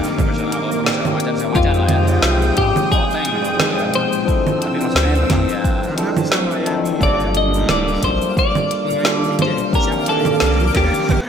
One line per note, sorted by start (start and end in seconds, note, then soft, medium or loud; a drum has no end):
0.00 0.84 D#3 loud
0.00 0.85 A#3 medium
0.00 1.51 A#3 medium
0.00 0.86 C4 medium
0.00 1.56 D4 medium
0.00 1.18 D#4 medium
0.00 0.88 G4 loud
0.00 0.84 A4 medium
0.00 0.84 D5 medium
0.00 1.52 D6 loud
0.00 cabasa medium
0.18 kick loud
0.18 low conga medium
0.18 cabasa medium
0.38 cabasa soft
0.52 closed hi-hat medium
0.72 cabasa medium
0.84 1.50 D#3 medium
0.84 1.50 A#3 medium
0.84 1.51 C4 medium
0.84 1.52 G4 medium
0.84 1.51 D5 medium
0.84 snare loud
0.84 cabasa medium
1.05 low conga medium
1.05 cabasa soft
1.20 closed hi-hat medium
1.39 cabasa medium
1.53 2.19 F2 loud
1.53 2.02 F3 medium
1.53 2.02 G#3 medium
1.53 4.25 G#3 medium
1.53 2.03 C4 medium
1.53 2.03 D#4 medium
1.53 2.57 F4 medium
1.53 2.04 G4 loud
1.53 4.25 G5 medium
1.53 4.25 D#6 loud
1.53 kick loud
1.53 cabasa medium
1.74 cabasa soft
1.89 closed hi-hat medium
1.89 low conga medium
2.03 3.53 F3 medium
2.03 3.54 G#3 medium
2.03 3.55 C4 medium
2.08 3.56 D#4 medium
2.08 3.57 F4 medium
2.08 cabasa medium
2.22 2.52 C2 medium
2.22 snare loud
2.22 cabasa medium
2.42 cabasa soft
2.57 2.73 G#2 medium
2.57 2.91 G4 medium
2.57 kick medium
2.57 closed hi-hat medium
2.76 low conga medium
2.76 cabasa medium
2.92 3.95 G#4 loud
2.92 kick loud
2.92 cabasa medium
3.10 cabasa soft
3.25 closed hi-hat medium
3.45 cabasa medium
3.57 4.23 F3 medium
3.57 4.23 G#3 medium
3.57 4.23 C4 medium
3.57 4.24 D#4 medium
3.57 4.24 G5 medium
3.57 snare loud
3.57 low conga medium
3.57 cabasa medium
3.79 cabasa soft
3.94 4.93 C5 loud
3.94 closed hi-hat medium
4.12 cabasa medium
4.25 4.74 F3 loud
4.25 4.75 C4 medium
4.25 6.98 C4 medium
4.25 4.75 D4 medium
4.25 4.76 E4 medium
4.25 4.76 A4 loud
4.25 6.97 E6 loud
4.25 kick loud
4.25 cabasa medium
4.47 low conga medium
4.47 cabasa soft
4.62 closed hi-hat medium
4.76 5.93 F3 medium
4.76 5.93 C4 medium
4.76 5.94 D4 medium
4.81 5.95 E4 medium
4.81 5.96 B4 medium
4.81 cabasa medium
4.95 5.25 D2 medium
4.95 snare loud
4.95 cabasa medium
5.15 cabasa soft
5.30 5.46 F2 medium
5.30 kick medium
5.30 snare soft
5.30 closed hi-hat medium
5.30 low conga medium
5.49 cabasa medium
5.64 kick loud
5.64 cabasa medium
5.83 cabasa soft
5.95 6.61 F3 medium
5.95 6.61 C4 medium
5.95 6.62 D4 medium
5.95 6.62 E4 medium
5.95 6.63 A4 medium
5.95 closed hi-hat medium
6.17 low conga medium
6.17 cabasa medium
6.32 snare loud
6.32 cabasa medium
6.51 cabasa soft
6.64 6.95 F3 medium
6.64 6.96 C4 medium
6.64 6.96 D4 medium
6.64 6.97 E4 medium
6.64 6.97 A4 loud
6.64 closed hi-hat medium
6.85 cabasa medium
6.98 7.65 G1 loud
6.98 7.47 G3 loud
6.98 7.48 A#3 medium
6.98 7.48 D4 loud
6.98 7.49 F4 medium
6.98 7.49 A4 loud
6.98 11.21 F5 medium
6.98 11.21 D6 medium
6.98 kick loud
6.98 cabasa medium
7.03 7.37 D5 loud
7.20 cabasa soft
7.35 7.70 D#5 loud
7.35 closed hi-hat medium
7.49 8.99 G3 medium
7.49 9.00 A#3 medium
7.49 9.01 D4 medium
7.54 9.01 F4 medium
7.54 9.02 A#4 medium
7.54 cabasa medium
7.68 7.98 D1 medium
7.68 8.04 D5 loud
7.68 snare loud
7.68 low conga medium
7.68 cabasa medium
7.88 cabasa soft
8.03 8.18 A#1 medium
8.03 8.38 C5 loud
8.03 kick medium
8.03 closed hi-hat medium
8.22 cabasa medium
8.37 9.36 D5 loud
8.37 kick loud
8.37 cabasa medium
8.55 low conga medium
8.55 cabasa soft
8.71 closed hi-hat medium
8.90 cabasa medium
9.03 9.68 G3 medium
9.03 9.69 A#3 medium
9.03 9.69 D4 medium
9.03 9.70 F4 medium
9.03 9.70 A4 loud
9.03 snare loud
9.03 cabasa medium
9.24 cabasa soft
9.39 9.72 C5 loud
9.39 closed hi-hat medium
9.39 low conga medium
9.58 cabasa medium
9.70 10.20 D#3 loud
9.70 10.20 A#3 medium
9.70 11.21 A#3 medium
9.70 10.21 C4 medium
9.70 10.21 D4 medium
9.70 10.22 G4 loud
9.70 11.21 D6 loud
9.70 kick loud
9.70 cabasa medium
9.75 10.09 A#4 loud
9.92 cabasa soft
10.06 10.72 A4 loud
10.06 closed hi-hat medium
10.22 11.21 D#3 medium
10.22 11.21 A#3 medium
10.22 11.21 C4 medium
10.22 low conga medium
10.26 11.21 D4 medium
10.26 11.21 A4 medium
10.26 cabasa medium
10.40 10.70 C2 medium
10.40 snare loud
10.40 cabasa medium
10.60 cabasa soft
10.75 10.91 D#2 medium
10.75 11.21 G4 loud
10.75 kick medium
10.75 snare soft
10.75 closed hi-hat medium
10.94 cabasa medium
11.09 kick loud
11.09 low conga medium
11.09 cabasa medium